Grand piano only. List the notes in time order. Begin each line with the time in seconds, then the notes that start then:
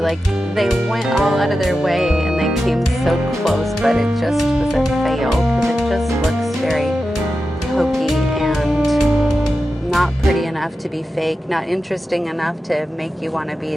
1.04 C3 A#3 C4 G4
2.42 D#3 A#3 C4 G4
3.04 F3 G#3 D#4 G4
5.17 D3 A#3 C4 G#4
6.10 D3 A#3 C4 G#4
7.17 F3 G#3 D#4 G4
9.00 D3 A#3 C4 G#4
10.24 D#3 A#3 C4 G4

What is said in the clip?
Like they went all out of their way and they came so close, but it just was a fail because it just looks very hokey and not pretty enough to be fake, not interesting enough to make you want to be